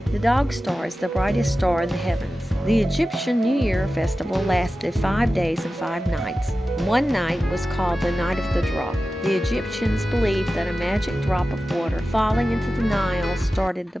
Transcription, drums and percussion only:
0.06 kick loud
0.06 ride medium
0.36 kick medium
0.36 ride medium
0.56 ride soft
0.67 snare loud
0.67 hi-hat pedal soft
0.67 ride medium
0.98 ride medium
1.16 kick medium
1.16 snare soft
1.16 ride soft
1.28 ride medium
1.47 kick medium
1.59 kick medium
1.59 ride medium
1.78 ride soft
1.89 snare loud
1.89 hi-hat pedal medium
1.89 ride medium
2.09 kick medium
2.20 ride medium
2.40 ride soft
2.51 kick loud
2.51 ride medium
2.82 ride medium
3.01 ride soft
3.12 snare loud
3.12 hi-hat pedal medium
3.12 ride medium
3.43 ride medium
3.61 kick medium
3.61 snare soft
3.61 ride soft
3.73 kick medium
3.73 ride medium
4.04 kick loud
4.04 ride medium
4.22 ride soft
4.33 snare loud
4.33 hi-hat pedal medium
4.33 ride medium
4.53 kick medium
4.65 ride medium
4.84 ride soft
4.95 kick loud
4.95 ride medium
5.26 kick medium
5.26 ride soft
5.45 ride soft
5.56 snare loud
5.56 hi-hat pedal soft
5.56 ride medium
5.87 ride medium
6.06 kick medium
6.06 snare soft
6.06 ride soft
6.17 ride medium
6.37 kick medium
6.48 kick medium
6.48 ride medium
6.67 ride soft
6.78 snare medium
6.78 hi-hat pedal medium
6.78 ride medium
7.09 snare medium
7.09 ride medium
7.29 snare loud
7.29 ride soft
7.40 kick loud
7.40 ride medium
7.71 ride medium
7.89 ride soft
8.00 snare loud
8.00 hi-hat pedal soft
8.00 ride medium
8.32 ride medium
8.51 kick medium
8.51 snare soft
8.51 ride soft
8.63 kick medium
8.63 ride medium
8.94 kick medium
8.94 ride medium
9.12 ride soft
9.24 snare loud
9.24 hi-hat pedal medium
9.24 ride medium
9.43 kick medium
9.54 ride medium
9.73 ride soft
9.85 kick loud
9.85 ride medium
10.16 kick medium
10.16 ride soft
10.35 ride soft
10.46 snare loud
10.46 hi-hat pedal medium
10.46 ride medium
10.78 ride medium
10.96 kick medium
10.96 snare soft
10.96 ride soft
11.08 ride medium
11.27 kick medium
11.39 kick medium
11.39 ride medium
11.57 ride soft
11.68 snare loud
11.68 hi-hat pedal medium
11.68 ride medium
11.88 kick medium
11.99 ride medium
12.18 ride soft
12.30 kick loud
12.30 ride medium
12.62 ride medium
12.80 ride soft
12.91 snare medium
12.91 hi-hat pedal soft
12.91 ride medium
13.23 ride medium
13.41 kick medium
13.41 snare soft
13.41 ride soft
13.53 kick medium
13.53 ride medium

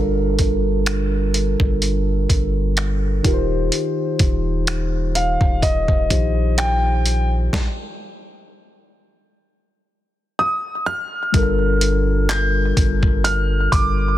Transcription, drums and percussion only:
0.39 kick medium
0.39 closed hi-hat medium
0.86 finger snap loud
0.86 closed hi-hat medium
1.34 closed hi-hat medium
1.60 kick medium
1.82 closed hi-hat medium
2.30 kick medium
2.30 closed hi-hat medium
2.77 finger snap loud
2.77 closed hi-hat medium
3.24 kick loud
3.24 closed hi-hat medium
3.72 closed hi-hat medium
4.19 kick medium
4.19 closed hi-hat medium
4.67 finger snap loud
4.67 closed hi-hat medium
5.15 closed hi-hat medium
5.41 kick medium
5.62 kick medium
5.62 closed hi-hat medium
5.88 kick medium
6.10 kick medium
6.10 closed hi-hat medium
6.58 finger snap loud
6.58 closed hi-hat medium
7.06 closed hi-hat medium
7.53 kick loud
7.53 snare medium
11.34 kick loud
11.34 closed hi-hat medium
11.81 closed hi-hat medium
12.29 clap loud
12.29 closed hi-hat medium
12.77 kick loud
12.77 closed hi-hat medium
13.03 kick loud
13.25 closed hi-hat medium
13.72 kick medium
13.72 closed hi-hat medium

